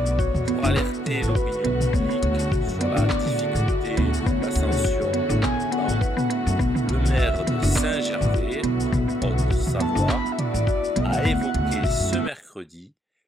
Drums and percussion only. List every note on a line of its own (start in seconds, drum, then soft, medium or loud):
0.06 shaker medium
0.19 kick loud
0.19 shaker medium
0.35 mid tom medium
0.35 shaker soft
0.48 closed hi-hat medium
0.65 shaker medium
0.77 kick loud
0.77 clap medium
0.77 shaker medium
0.94 shaker soft
1.06 closed hi-hat medium
1.06 mid tom medium
1.23 shaker medium
1.35 kick loud
1.35 shaker medium
1.52 shaker soft
1.65 closed hi-hat medium
1.81 mid tom medium
1.81 shaker medium
1.94 kick loud
1.94 shaker medium
2.10 shaker soft
2.23 closed hi-hat medium
2.39 shaker medium
2.52 kick loud
2.52 mid tom medium
2.52 shaker medium
2.69 shaker soft
2.81 closed hi-hat medium
2.97 shaker medium
3.10 kick loud
3.10 clap medium
3.10 shaker medium
3.26 mid tom medium
3.26 shaker soft
3.39 closed hi-hat medium
3.56 shaker medium
3.68 kick loud
3.68 shaker medium
3.85 shaker soft
3.97 closed hi-hat medium
3.97 mid tom medium
4.14 shaker medium
4.27 kick loud
4.27 shaker medium
4.43 shaker soft
4.55 closed hi-hat medium
4.71 mid tom medium
4.71 shaker medium
4.85 kick loud
4.85 shaker medium
5.01 shaker soft
5.14 closed hi-hat medium
5.30 shaker medium
5.43 kick loud
5.43 clap medium
5.43 mid tom medium
5.43 shaker medium
5.60 shaker soft
5.72 closed hi-hat medium
5.89 shaker medium
6.01 kick loud
6.01 shaker medium
6.18 mid tom medium
6.18 shaker soft
6.30 closed hi-hat medium
6.48 shaker medium
6.60 kick loud
6.60 shaker medium
6.76 mid tom medium
6.76 muted conga soft
6.76 shaker soft
6.89 closed hi-hat medium
7.05 low conga medium
7.05 shaker medium
7.18 kick loud
7.18 shaker medium
7.35 shaker soft
7.47 closed hi-hat medium
7.47 mid tom medium
7.47 muted conga medium
7.47 high conga medium
7.64 shaker medium
7.76 kick loud
7.76 clap medium
7.76 shaker medium
7.92 muted conga soft
7.92 high conga medium
7.92 shaker soft
8.05 closed hi-hat medium
8.21 mid tom medium
8.21 muted conga soft
8.21 shaker medium
8.34 kick loud
8.34 shaker medium
8.51 shaker soft
8.64 closed hi-hat medium
8.64 muted conga medium
8.64 high conga medium
8.80 shaker medium
8.93 kick loud
8.93 mid tom medium
8.93 shaker medium
9.09 muted conga soft
9.09 shaker soft
9.22 closed hi-hat medium
9.38 low conga medium
9.38 shaker medium
9.51 kick loud
9.51 shaker medium
9.67 mid tom medium
9.67 shaker soft
9.80 closed hi-hat medium
9.80 muted conga medium
9.80 high conga medium
9.97 shaker medium
10.09 kick loud
10.09 clap medium
10.09 shaker medium
10.25 muted conga soft
10.25 shaker soft
10.39 closed hi-hat medium
10.39 mid tom medium
10.55 shaker medium
10.67 kick loud
10.67 shaker medium
10.84 shaker soft
10.96 closed hi-hat medium
10.96 muted conga medium
10.96 high conga medium
11.12 mid tom medium
11.12 muted conga soft
11.12 high conga medium
11.12 low conga medium
11.12 shaker medium
11.25 kick loud
11.25 shaker medium
11.41 muted conga soft
11.41 shaker soft
11.54 closed hi-hat medium
11.71 low conga medium
11.71 shaker medium
11.84 kick loud
11.84 mid tom medium
11.84 shaker medium
12.01 shaker soft
12.13 closed hi-hat medium
12.13 muted conga medium
12.13 high conga medium